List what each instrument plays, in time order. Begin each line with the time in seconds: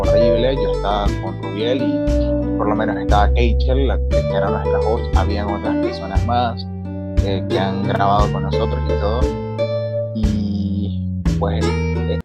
Already playing: steel-string acoustic guitar D4
0.03 upright bass G1, steel-string acoustic guitar G2 D5, kick
0.20 steel-string acoustic guitar B4
0.37 steel-string acoustic guitar A4
0.56 steel-string acoustic guitar B4
0.73 steel-string acoustic guitar A4
0.91 steel-string acoustic guitar G4
1.06 upright bass A1, steel-string acoustic guitar D3 E4, kick
1.27 steel-string acoustic guitar G4
1.43 steel-string acoustic guitar E4
1.59 steel-string acoustic guitar D4
1.79 steel-string acoustic guitar D4
2.07 upright bass B1, steel-string acoustic guitar G2, kick
2.42 steel-string acoustic guitar B3
2.76 steel-string acoustic guitar B3
3.09 upright bass C2, steel-string acoustic guitar D3, kick
4.11 upright bass D2, steel-string acoustic guitar G2 D5, kick
4.30 steel-string acoustic guitar B4
4.47 steel-string acoustic guitar A4
4.65 steel-string acoustic guitar B4
4.81 steel-string acoustic guitar A4
4.97 steel-string acoustic guitar G4
5.13 upright bass E2, steel-string acoustic guitar D3 E4, kick
5.30 steel-string acoustic guitar G4
5.48 steel-string acoustic guitar E4
5.65 steel-string acoustic guitar D4
5.83 steel-string acoustic guitar G4
6.15 upright bass F#2, steel-string acoustic guitar G2, kick
6.85 steel-string acoustic guitar D4
7.17 upright bass G2, steel-string acoustic guitar A2, kick
7.50 steel-string acoustic guitar B2 G4 A#4
7.83 steel-string acoustic guitar C3 G4 A#4
8.17 upright bass D2, steel-string acoustic guitar D3 F#4 A#4, kick
8.52 steel-string acoustic guitar A4 C5
8.89 steel-string acoustic guitar A4 C5
9.21 upright bass A2, steel-string acoustic guitar D4 A4 C5, kick
9.58 steel-string acoustic guitar D5
10.23 upright bass F#2, steel-string acoustic guitar D3, kick
11.25 upright bass E2, steel-string acoustic guitar D4, kick
11.61 steel-string acoustic guitar F#4 A#4
11.95 steel-string acoustic guitar F#4 A#4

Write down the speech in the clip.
horrible, yo estaba con Rubiel y por lo menos estaba Keichel, que era nuestra host, habían otras personas más eh, que han grabado con nosotros y todo. Y pues e-